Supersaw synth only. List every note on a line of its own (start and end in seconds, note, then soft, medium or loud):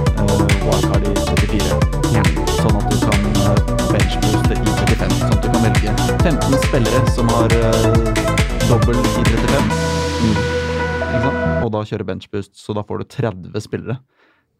0.17 0.41 B4 medium
0.50 0.74 D5 medium
0.83 1.07 D5 medium
1.16 1.40 D5 medium
1.71 1.87 C5 medium
1.93 2.24 B4 medium
2.36 2.60 A4 medium
2.69 2.93 F#5 loud
3.02 3.26 D5 loud
3.35 3.59 D5 medium
3.68 3.92 D5 medium
4.01 4.24 F#5 medium
4.33 4.57 F#5 loud
4.66 4.90 F#5 medium
5.21 5.37 E5 medium
5.43 5.75 F#5 loud
5.87 6.11 F#5 loud
6.20 6.43 E5 loud
6.52 6.76 C5 loud
6.85 7.09 C5 medium
7.18 7.42 C5 medium
7.51 7.75 E5 loud
7.84 8.08 E5 loud
8.17 8.41 E5 medium
8.72 8.87 D5 medium
8.93 9.25 C5 loud
9.37 9.61 B4 loud
9.70 9.94 E5 loud
10.03 10.27 B4 medium
10.36 10.59 B4 medium
10.69 10.92 B4 medium
11.01 11.25 E5 medium
11.34 11.58 E5 medium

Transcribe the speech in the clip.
uh, wildcard i 34. Ja. Mm. Sånn at du kan uh, benchbooste i 35. Sånn at du kan velge 15 spillere som har uh, dobbel i 35, Mm. ikke sant? Og da kjøre benchboost, så da får du 30 spillere.